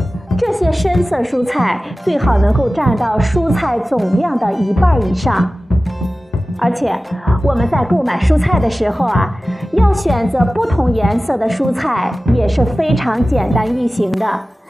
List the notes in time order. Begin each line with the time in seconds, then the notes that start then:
0.00 taiko low-mid
0.14 taiko high
0.31 taiko low-mid, taiko high
0.62 taiko, taiko low-mid, taiko high
0.78 taiko low-mid, taiko high
0.94 taiko low-mid, taiko high
1.42 taiko high
1.59 taiko high
1.90 taiko high
2.06 taiko high
2.23 taiko, taiko mid, taiko high
2.39 taiko mid
2.54 taiko mid, taiko high
2.71 taiko high
2.86 taiko mid, taiko high
3.18 taiko, taiko mid, taiko high
3.34 taiko mid, taiko high
3.50 taiko mid, taiko high
3.97 taiko high
4.13 taiko high
4.45 taiko high
4.60 taiko high
4.76 taiko, taiko high
4.92 taiko low-mid
5.08 taiko high
5.23 taiko low-mid, taiko high
5.39 taiko high
5.70 taiko, taiko low-mid, taiko high
5.86 taiko high
6.01 taiko high
6.34 taiko low-mid
6.49 taiko high
6.64 taiko high
7.11 taiko high
7.27 taiko, taiko low-mid, taiko mid, taiko high
7.43 taiko low-mid, taiko mid
7.58 taiko low-mid, taiko mid, taiko high
7.75 taiko low-mid, taiko mid, taiko high
7.90 taiko high
8.21 taiko, taiko high
8.38 taiko high
8.53 taiko, taiko low-mid, taiko mid, taiko high
9.00 taiko high
9.15 taiko low-mid, taiko mid, taiko high
9.47 taiko high
9.62 taiko high
9.78 taiko, taiko low-mid, taiko high
9.95 taiko low-mid
10.09 taiko low-mid, taiko high
10.24 taiko high
10.39 taiko low-mid, taiko high
10.71 taiko, taiko low-mid, taiko high
10.87 taiko low-mid, taiko high
11.03 taiko low-mid, taiko high
11.50 taiko high
11.65 taiko high
11.96 taiko high
12.12 taiko high
12.27 taiko, taiko mid, taiko high
12.44 taiko mid
12.57 taiko mid, taiko high
12.73 taiko high
12.89 taiko mid, taiko high
13.20 taiko, taiko mid, taiko high
13.35 taiko mid, taiko high
13.51 taiko mid, taiko high
13.97 taiko high